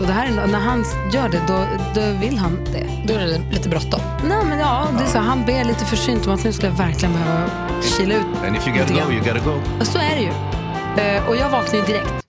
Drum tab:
CC |----------------|----------------|----------------|----------------|
HH |x-x-x-x-x-x-x-x-|x-x-x-x-x-x-x-x-|x-x-x-x-x-x-x-x-|x-x-x-x-x-x-----|
SD |----o-----o-o---|----o-------o---|----o-------o---|----o-------o---|
T1 |----------------|----------------|----------------|-------------o--|
T2 |----------------|----------------|----------------|--------------o-|
FT |----------------|----------------|----------------|---------------o|
BD |o-----o-o-----o-|------o-o-------|o-----o-o-----o-|--o---o-o-------|

CC |x---------------|----------------|----------------|
HH |--x-x-x-x-x-x-x-|x-x-x-x-x-x-x-x-|x-x-x-x-x-x-x-x-|
SD |----o-----o-o---|----o-----o-o---|----o-------o---|
T1 |----------------|----------------|----------------|
T2 |----------------|----------------|----------------|
FT |----------------|----------------|----------------|
BD |o-----o-o-----o-|------o-o-------|o-----o-o-----o-|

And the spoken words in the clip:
Och det här är, när han gör det, då, då vill han det. Då är det lite bråttom. Nej, men ja, det är så, han ber lite försynt om att nu skulle jag verkligen behöva kila ut. And if you gotta go, you gotta go. Och så är det ju. Eh, och jag vaknar ju direkt.